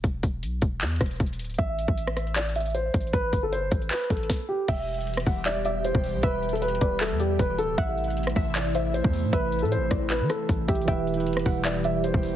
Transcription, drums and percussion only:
0.04 kick, closed hi-hat
0.23 kick, closed hi-hat
0.43 closed hi-hat
0.62 kick, closed hi-hat
0.81 clap, closed hi-hat
0.86 closed hi-hat
0.92 closed hi-hat
0.96 closed hi-hat
1.01 kick, cross-stick, closed hi-hat
1.06 closed hi-hat
1.11 closed hi-hat
1.15 closed hi-hat
1.20 kick, closed hi-hat
1.26 closed hi-hat
1.33 closed hi-hat
1.39 closed hi-hat
1.44 closed hi-hat
1.50 closed hi-hat
1.54 closed hi-hat
1.58 kick, closed hi-hat
1.79 closed hi-hat
1.88 kick
1.98 closed hi-hat
2.07 cross-stick
2.17 cross-stick, closed hi-hat
2.27 closed hi-hat
2.36 clap, closed hi-hat
2.42 closed hi-hat
2.49 closed hi-hat
2.55 closed hi-hat
2.60 closed hi-hat
2.66 closed hi-hat
2.70 closed hi-hat
2.75 closed hi-hat
2.94 kick, closed hi-hat
3.01 closed hi-hat
3.07 closed hi-hat
3.13 kick, closed hi-hat
3.33 kick, closed hi-hat
3.52 closed hi-hat
3.71 kick, closed hi-hat, open hi-hat
3.82 closed hi-hat
3.91 clap, closed hi-hat
3.97 closed hi-hat
4.04 closed hi-hat
4.10 kick, closed hi-hat
4.17 closed hi-hat
4.23 closed hi-hat
4.30 kick, snare
4.68 kick, closed hi-hat, crash
4.88 closed hi-hat
4.94 closed hi-hat
5.01 closed hi-hat
5.07 closed hi-hat
5.14 cross-stick, closed hi-hat
5.20 closed hi-hat
5.26 kick, open hi-hat
5.46 clap, closed hi-hat
5.65 closed hi-hat
5.84 closed hi-hat
5.95 kick
6.04 open hi-hat
6.23 kick, closed hi-hat
6.43 closed hi-hat
6.49 closed hi-hat
6.55 closed hi-hat
6.62 closed hi-hat
6.68 closed hi-hat
6.75 closed hi-hat
6.81 kick, closed hi-hat
7.01 clap, closed hi-hat
7.20 closed hi-hat
7.39 kick, closed hi-hat
7.59 closed hi-hat
7.78 kick, closed hi-hat
7.97 closed hi-hat
8.04 closed hi-hat
8.10 closed hi-hat
8.17 closed hi-hat
8.23 cross-stick, closed hi-hat
8.30 closed hi-hat
8.36 kick, open hi-hat
8.55 clap, closed hi-hat
8.75 closed hi-hat
8.94 closed hi-hat
9.04 kick
9.13 open hi-hat
9.33 kick, closed hi-hat
9.52 closed hi-hat
9.59 closed hi-hat
9.65 closed hi-hat
9.72 closed hi-hat
9.91 kick, cross-stick, closed hi-hat
10.10 clap, closed hi-hat
10.30 cross-stick, closed hi-hat
10.49 kick, closed hi-hat
10.68 kick, closed hi-hat
10.75 closed hi-hat
10.81 closed hi-hat
10.88 kick, closed hi-hat
11.07 closed hi-hat
11.14 closed hi-hat
11.20 closed hi-hat
11.27 closed hi-hat
11.33 cross-stick, closed hi-hat
11.39 closed hi-hat
11.45 kick, open hi-hat
11.65 clap, closed hi-hat
11.84 closed hi-hat
12.04 closed hi-hat
12.14 kick
12.23 open hi-hat

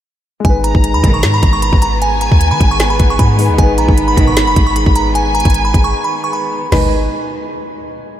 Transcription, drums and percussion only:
0.45 kick, closed hi-hat
0.64 closed hi-hat
0.75 kick
0.84 closed hi-hat
1.04 kick, closed hi-hat
1.23 snare, closed hi-hat
1.43 kick, closed hi-hat
1.62 closed hi-hat
1.73 kick
1.82 closed hi-hat
2.02 closed hi-hat
2.21 closed hi-hat
2.32 kick
2.41 closed hi-hat
2.60 kick, closed hi-hat
2.80 snare, closed hi-hat
2.99 kick, closed hi-hat
3.19 kick, closed hi-hat
3.39 open hi-hat
3.58 kick, closed hi-hat
3.78 closed hi-hat
3.88 kick
3.98 closed hi-hat
4.17 kick, closed hi-hat
4.37 snare, closed hi-hat
4.56 kick, closed hi-hat
4.76 closed hi-hat
4.86 kick
4.96 closed hi-hat
5.15 closed hi-hat
5.35 closed hi-hat
5.40 closed hi-hat
5.45 kick, closed hi-hat
5.50 closed hi-hat
5.54 closed hi-hat
5.74 kick, closed hi-hat
6.72 snare, floor tom, crash

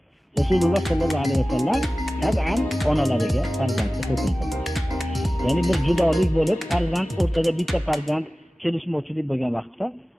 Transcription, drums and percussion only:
0.37 kick, closed hi-hat, tambourine
0.52 tambourine
0.61 open hi-hat
0.76 finger snap, closed hi-hat, tambourine
0.86 kick, clap, closed hi-hat, tambourine
1.00 tambourine
1.10 finger snap, open hi-hat
1.24 closed hi-hat, mid tom, tambourine
1.35 kick, closed hi-hat, tambourine
1.50 tambourine
1.59 open hi-hat
1.73 closed hi-hat, tambourine
1.83 kick, clap, closed hi-hat, tambourine
1.98 tambourine
2.08 finger snap, open hi-hat
2.22 closed hi-hat, tambourine
2.32 kick, closed hi-hat, tambourine
2.47 tambourine
2.57 open hi-hat
2.71 finger snap, closed hi-hat, tambourine
2.81 kick, clap, closed hi-hat, tambourine
2.95 tambourine
3.05 open hi-hat
3.20 closed hi-hat, mid tom, tambourine
3.29 kick, closed hi-hat, tambourine
3.44 clap, tambourine
3.54 open hi-hat
3.69 closed hi-hat, tambourine
3.79 kick, clap, closed hi-hat
3.94 tambourine
4.03 finger snap, open hi-hat
4.17 closed hi-hat, tambourine
4.27 kick, closed hi-hat, tambourine
4.42 tambourine
4.52 open hi-hat
4.66 finger snap, closed hi-hat, tambourine
4.76 kick, clap, closed hi-hat
4.91 tambourine
5.01 finger snap, open hi-hat
5.15 closed hi-hat, mid tom, tambourine
5.25 kick, closed hi-hat, tambourine
5.39 tambourine
5.49 open hi-hat
5.63 closed hi-hat, tambourine
5.74 kick, clap, closed hi-hat, tambourine
5.88 tambourine
5.98 finger snap, open hi-hat
6.13 closed hi-hat, tambourine
6.22 kick, closed hi-hat
6.47 open hi-hat
6.61 finger snap, closed hi-hat
6.71 kick, clap, closed hi-hat
6.96 open hi-hat
7.10 closed hi-hat, mid tom
7.20 kick, closed hi-hat
7.35 clap
7.44 open hi-hat
7.59 closed hi-hat
7.69 kick, clap, closed hi-hat
7.93 finger snap, open hi-hat
8.08 closed hi-hat

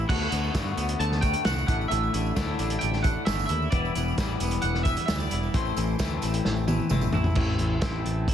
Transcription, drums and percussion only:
0.09 kick, crash, tambourine
0.32 closed hi-hat, tambourine
0.43 tambourine
0.55 kick, snare, closed hi-hat, tambourine
0.67 tambourine
0.77 closed hi-hat, tambourine
0.89 closed hi-hat
1.00 closed hi-hat, tambourine
1.12 snare
1.22 kick, closed hi-hat, tambourine
1.33 closed hi-hat
1.45 snare, closed hi-hat, tambourine
1.58 tambourine
1.68 kick, closed hi-hat
1.81 tambourine
1.91 closed hi-hat, tambourine
2.03 tambourine
2.14 closed hi-hat, tambourine
2.26 tambourine
2.36 kick, snare, closed hi-hat, tambourine
2.48 tambourine
2.59 closed hi-hat, tambourine
2.70 closed hi-hat
2.81 closed hi-hat, tambourine
2.93 snare
3.04 kick, closed hi-hat, tambourine
3.26 snare, closed hi-hat, tambourine
3.39 tambourine
3.49 closed hi-hat
3.62 tambourine
3.72 kick, closed hi-hat, tambourine
3.85 tambourine
3.95 closed hi-hat, tambourine
4.08 tambourine
4.18 kick, snare, closed hi-hat, tambourine
4.29 tambourine
4.40 closed hi-hat, tambourine
4.51 closed hi-hat
4.62 closed hi-hat, tambourine
4.75 snare
4.85 kick, closed hi-hat, tambourine
4.97 closed hi-hat
5.08 snare, closed hi-hat, tambourine
5.20 tambourine
5.31 closed hi-hat
5.43 tambourine
5.54 kick, closed hi-hat, tambourine
5.65 tambourine
5.77 closed hi-hat, tambourine
5.87 tambourine
5.99 kick, snare, closed hi-hat, tambourine
6.11 tambourine
6.22 closed hi-hat, tambourine
6.34 closed hi-hat
6.45 snare
6.56 tambourine
6.68 high tom, tambourine
6.80 tambourine
6.89 mid tom, tambourine
7.01 mid tom, tambourine
7.12 floor tom, tambourine
7.24 floor tom, tambourine
7.35 kick, crash
7.59 closed hi-hat
7.82 kick, snare, closed hi-hat
8.06 closed hi-hat
8.28 kick, closed hi-hat

